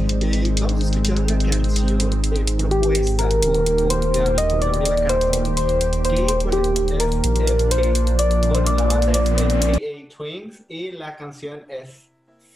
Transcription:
0.00 3.40 G#1 medium
0.00 7.20 D#3 medium
0.00 3.39 G#3 medium
0.00 3.39 C4 medium
0.09 closed hi-hat medium
0.21 closed hi-hat soft
0.33 closed hi-hat medium
0.45 closed hi-hat soft
0.57 closed hi-hat medium
0.69 closed hi-hat soft
0.81 closed hi-hat soft
0.93 closed hi-hat soft
1.05 closed hi-hat medium
1.16 closed hi-hat soft
1.28 closed hi-hat medium
1.40 closed hi-hat soft
1.52 closed hi-hat medium
1.64 closed hi-hat soft
1.76 closed hi-hat medium
1.88 closed hi-hat soft
2.00 closed hi-hat medium
2.12 closed hi-hat soft
2.24 closed hi-hat medium
2.36 closed hi-hat soft
2.47 closed hi-hat medium
2.59 closed hi-hat soft
2.71 3.20 G4 loud
2.71 closed hi-hat soft
2.83 closed hi-hat soft
2.95 closed hi-hat medium
3.07 closed hi-hat soft
3.19 3.92 A#4 loud
3.19 closed hi-hat medium
3.31 closed hi-hat soft
3.42 7.21 D#1 medium
3.42 9.78 A#3 medium
3.42 7.20 G4 medium
3.42 closed hi-hat medium
3.54 closed hi-hat soft
3.66 closed hi-hat medium
3.78 closed hi-hat soft
3.90 4.39 C5 loud
3.90 closed hi-hat medium
4.02 closed hi-hat soft
4.14 closed hi-hat medium
4.26 closed hi-hat soft
4.38 4.63 D#5 loud
4.38 closed hi-hat medium
4.50 closed hi-hat soft
4.62 5.11 D5 loud
4.62 closed hi-hat soft
4.74 closed hi-hat soft
4.85 closed hi-hat medium
4.97 closed hi-hat soft
5.09 5.56 C5 loud
5.09 closed hi-hat medium
5.21 closed hi-hat soft
5.33 closed hi-hat medium
5.45 closed hi-hat soft
5.57 6.01 C5 loud
5.57 closed hi-hat medium
5.69 closed hi-hat soft
5.81 closed hi-hat medium
5.93 closed hi-hat soft
6.05 6.27 C5 loud
6.05 closed hi-hat medium
6.17 closed hi-hat soft
6.28 6.39 C5 loud
6.28 closed hi-hat medium
6.40 closed hi-hat soft
6.52 7.02 G4 loud
6.52 closed hi-hat soft
6.64 closed hi-hat soft
6.76 closed hi-hat medium
6.88 closed hi-hat soft
7.00 7.73 A#4 loud
7.00 closed hi-hat medium
7.12 closed hi-hat soft
7.24 9.78 A#1 medium
7.24 9.78 F3 medium
7.24 9.78 D4 medium
7.24 closed hi-hat medium
7.24 riser medium
7.36 closed hi-hat soft
7.47 closed hi-hat medium
7.59 closed hi-hat soft
7.71 8.21 C5 loud
7.71 closed hi-hat medium
7.83 closed hi-hat soft
7.95 closed hi-hat medium
8.07 closed hi-hat soft
8.19 8.56 D5 loud
8.19 closed hi-hat medium
8.31 closed hi-hat soft
8.43 closed hi-hat soft
8.55 8.66 C5 medium
8.55 closed hi-hat soft
8.66 9.11 D5 loud
8.66 closed hi-hat medium
8.78 closed hi-hat soft
8.90 closed hi-hat medium
9.02 closed hi-hat soft
9.14 9.78 D5 loud
9.14 closed hi-hat medium
9.26 closed hi-hat soft
9.38 closed hi-hat medium
9.50 closed hi-hat soft
9.62 closed hi-hat medium
9.74 closed hi-hat soft

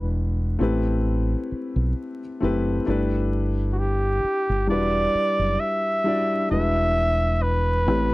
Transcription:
0.00 0.56 E1 medium
0.00 0.59 G#3 medium
0.00 0.60 D4 medium
0.00 0.59 E4 medium
0.00 0.61 F#4 medium
0.00 0.11 B4 medium
0.00 0.61 B4 medium
0.59 1.34 A1 medium
0.59 2.19 A3 medium
0.59 2.19 C4 medium
0.59 2.20 E4 medium
0.59 2.20 G4 medium
0.63 2.21 B4 medium
1.52 muted fingered electric bass stroke soft
1.76 1.92 B1 medium
2.40 2.79 F#1 medium
2.40 2.81 A3 medium
2.40 2.81 C4 medium
2.40 2.82 E4 medium
2.40 2.82 G4 medium
2.40 2.83 B4 medium
2.86 4.19 G1 medium
2.86 4.46 A3 medium
2.86 4.47 D4 medium
2.86 4.47 E4 medium
2.86 4.48 G4 medium
2.90 4.48 B4 medium
3.72 3.80 F#4 medium
3.78 4.69 G4 medium
4.24 muted fingered electric bass stroke soft
4.49 4.70 G1 medium
4.67 5.06 E1 medium
4.67 5.88 G3 medium
4.67 5.88 D4 medium
4.67 5.89 E4 medium
4.67 5.89 F#4 medium
4.67 5.61 D5 loud
4.72 5.90 B4 medium
5.15 muted fingered electric bass stroke soft
5.39 5.56 F#1 medium
5.60 6.50 E5 loud
6.04 6.44 G3 medium
6.04 6.45 D4 medium
6.04 6.45 E4 medium
6.04 6.46 F#4 medium
6.08 6.46 D5 medium
6.49 7.88 E1 medium
6.49 6.56 G3 medium
6.49 7.86 D4 medium
6.49 7.87 E4 medium
6.49 7.87 F#4 medium
6.49 7.44 E5 loud
6.53 7.89 G#3 medium
6.53 7.88 B4 medium
7.42 8.14 B4 loud
7.86 8.14 A1 medium
7.86 8.14 A3 medium
7.86 8.14 C4 medium
7.86 8.14 E4 medium
7.86 8.14 G4 medium
7.90 8.14 B4 medium

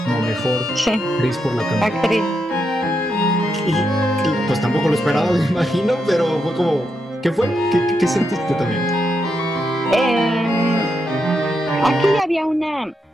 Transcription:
0.06 0.16 D3 medium
0.06 0.64 D4 medium
0.06 0.24 A#4 medium
0.06 1.31 F6 medium
0.23 0.40 D#5 medium
0.38 0.46 A#2 medium
0.38 0.71 D5 medium
0.68 0.76 C3 medium
0.68 0.98 D#4 medium
0.68 0.86 C5 medium
0.85 0.99 A#4 medium
0.98 1.31 D3 medium
0.98 1.29 F4 medium
0.98 1.29 C5 medium
1.29 1.60 D#3 medium
1.29 1.37 D#4 medium
1.29 1.61 C#5 medium
1.29 1.89 A#5 medium
1.60 1.90 F3 medium
1.60 1.74 C#4 medium
1.60 1.90 D#5 medium
1.75 1.81 C4 medium
1.90 2.21 E3 medium
1.90 2.52 E4 medium
1.90 2.50 C5 medium
1.90 2.07 G5 medium
2.05 2.19 C6 medium
2.20 2.30 G3 medium
2.20 2.28 A#5 medium
2.50 2.60 F3 medium
2.50 3.13 C4 medium
2.50 2.84 A#4 medium
2.50 2.65 G#5 medium
2.65 2.82 G5 medium
2.80 2.90 E3 medium
2.80 3.72 G#4 medium
2.80 3.11 G#5 medium
3.12 3.44 F3 medium
3.12 3.71 G#3 medium
3.12 3.41 A#5 loud
3.41 3.72 D#3 medium
3.41 3.74 C6 loud
3.72 4.32 G#2 medium
3.72 4.32 C4 medium
3.72 3.79 G#4 medium
3.72 4.33 G#5 medium
3.88 4.04 C#5 medium
4.02 4.35 C5 medium
4.33 4.65 C#3 medium
4.33 4.95 G#3 medium
4.33 4.50 A#4 medium
4.33 5.54 F5 medium
4.48 4.63 G#4 medium
4.64 4.95 C3 medium
4.64 4.93 A#4 medium
4.94 5.26 A#2 medium
4.94 5.55 A#3 medium
4.94 5.24 C5 medium
5.25 5.55 G#2 medium
5.25 5.55 C#5 medium
5.55 7.07 C3 medium
5.55 5.63 C4 medium
5.55 7.08 C5 medium
5.55 7.07 E5 medium
5.86 5.93 A#3 medium
6.02 6.16 G#3 medium
6.17 6.23 G3 medium
6.33 6.39 A#3 medium
6.49 6.65 C4 medium
6.64 6.81 G#3 medium
6.80 7.09 A#3 medium
7.10 7.25 C4 medium
7.25 7.32 C#4 medium
7.41 7.49 G#2 medium
7.41 8.04 F4 medium
7.41 7.99 G#4 medium
7.41 7.47 F5 medium
7.57 7.74 A#5 medium
7.72 7.80 A#2 medium
7.72 8.02 G#5 medium
8.02 8.33 C3 medium
8.02 8.35 D#4 medium
8.02 8.10 C5 medium
8.02 8.16 G5 loud
8.17 8.34 F5 medium
8.32 8.65 D#3 medium
8.32 8.65 C#4 medium
8.32 8.40 A#4 medium
8.32 8.65 G5 medium
8.63 9.27 F3 medium
8.63 9.26 C4 medium
8.63 9.24 G#4 medium
8.63 8.95 G#5 loud
8.94 9.26 A#5 medium
9.24 9.57 E3 medium
9.24 10.45 E4 medium
9.24 9.87 G4 medium
9.24 9.40 C6 loud
9.39 9.57 C#6 medium
9.55 9.87 C3 medium
9.55 9.85 C6 medium
9.85 10.18 G3 medium
9.85 10.15 C5 medium
9.85 9.91 A#5 loud
10.01 10.07 G#5 medium
10.16 10.48 E3 medium
10.16 10.45 A#4 medium
10.16 10.24 G5 medium
10.45 10.79 F3 medium
10.45 10.78 C#4 medium
10.45 11.08 G#4 medium
10.45 11.06 F5 loud
10.77 11.07 D#3 medium
10.77 11.08 C4 medium
11.06 11.22 C3 loud
11.06 11.68 D#4 medium
11.06 11.69 G4 medium
11.06 11.70 D#5 medium
11.23 11.37 F3 loud
11.37 11.67 D#3 medium
11.67 11.74 D3 loud
11.67 12.20 D4 medium
11.67 12.20 A#4 medium
11.67 11.99 G5 medium
11.82 12.00 C3 medium
11.98 12.20 D3 loud
11.98 12.08 F5 medium

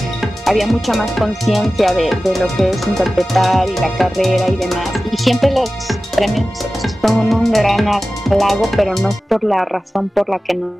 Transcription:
0.00 0.16 A#1 medium
0.00 9.19 A#4 medium
0.00 9.19 F5 medium
0.00 6.07 D#6 medium
0.13 claves medium
0.23 kick loud
0.23 cross-stick medium
0.37 closed hi-hat soft
0.46 0.64 A#1 medium
0.46 closed hi-hat medium
0.46 low bongo medium
0.60 closed hi-hat soft
0.70 kick loud
0.84 closed hi-hat soft
0.84 low bongo medium
0.94 1.03 A#1 loud
0.94 closed hi-hat medium
0.94 high bongo medium
0.94 claves medium
1.08 1.22 A#1 medium
1.08 closed hi-hat soft
1.08 low bongo medium
1.17 kick loud
1.17 cross-stick medium
1.41 1.58 A#2 loud
1.41 closed hi-hat medium
1.55 closed hi-hat medium
1.64 kick loud
1.79 closed hi-hat soft
1.79 claves medium
1.88 2.05 A#1 medium
1.88 closed hi-hat medium
2.12 kick loud
2.12 cross-stick loud
2.26 closed hi-hat soft
2.35 2.52 A#1 medium
2.35 closed hi-hat medium
2.35 high bongo medium
2.35 low bongo medium
2.49 closed hi-hat soft
2.49 mid tom medium
2.59 kick loud
2.59 claves medium
2.73 closed hi-hat medium
2.73 mid tom medium
2.73 low bongo medium
2.82 2.92 A#1 loud
2.82 closed hi-hat medium
2.82 high bongo medium
2.96 3.11 A#1 medium
2.96 closed hi-hat soft
2.96 low bongo medium
3.06 kick loud
3.06 cross-stick medium
3.20 closed hi-hat soft
3.30 3.47 A#2 loud
3.30 closed hi-hat loud
3.30 low bongo medium
3.44 closed hi-hat medium
3.44 claves medium
3.53 kick loud
3.67 closed hi-hat soft
3.77 3.94 A#1 loud
3.77 closed hi-hat medium
3.77 mid tom loud
3.77 high bongo medium
4.00 kick loud
4.00 cross-stick medium
4.15 closed hi-hat soft
4.24 4.42 A#2 medium
4.24 closed hi-hat medium
4.24 low bongo medium
4.24 claves medium
4.38 closed hi-hat soft
4.48 kick loud
4.62 closed hi-hat medium
4.62 low bongo medium
4.71 4.81 A#1 loud
4.71 closed hi-hat medium
4.71 high bongo medium
4.86 5.00 A#1 medium
4.86 closed hi-hat soft
4.86 low bongo medium
4.95 kick loud
4.95 cross-stick loud
5.19 5.36 A#2 loud
5.19 closed hi-hat loud
5.19 claves medium
5.33 closed hi-hat medium
5.42 kick loud
5.57 closed hi-hat soft
5.66 5.83 A#1 medium
5.66 closed hi-hat loud
5.90 kick loud
5.90 cross-stick loud
6.04 9.19 C6 medium
6.04 closed hi-hat soft
6.04 claves medium
6.13 6.30 A#1 medium
6.13 closed hi-hat loud
6.13 high bongo medium
6.13 low bongo medium
6.27 closed hi-hat soft
6.27 mid tom medium
6.37 kick loud
6.60 6.70 A#1 loud
6.60 closed hi-hat loud
6.60 high bongo medium
6.75 6.89 A#1 medium
6.75 closed hi-hat soft
6.75 low bongo medium
6.84 kick loud
6.84 cross-stick medium
6.84 claves medium
7.08 7.25 A#2 loud
7.08 closed hi-hat loud
7.08 low bongo medium
7.31 kick loud
7.46 closed hi-hat soft
7.55 7.72 A#1 medium
7.55 closed hi-hat loud
7.55 mid tom loud
7.69 claves medium
7.79 kick loud
7.79 cross-stick loud
7.93 closed hi-hat soft
8.02 8.19 A#1 medium
8.02 closed hi-hat loud
8.02 low bongo medium
8.16 closed hi-hat soft
8.26 kick loud
8.40 closed hi-hat soft
8.40 low bongo medium
8.49 8.59 A#1 loud
8.49 closed hi-hat loud
8.49 high bongo medium
8.49 claves medium
8.64 8.78 A#1 medium
8.64 closed hi-hat soft
8.64 low bongo medium
8.73 kick loud
8.73 cross-stick loud
8.97 9.14 A#2 loud
8.97 closed hi-hat loud
9.11 closed hi-hat soft

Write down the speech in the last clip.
había mucha más conciencia de, lo que es interpretar y la carrera y demás. Y siempre los premios son un gran halago, pero no es por la razón por la que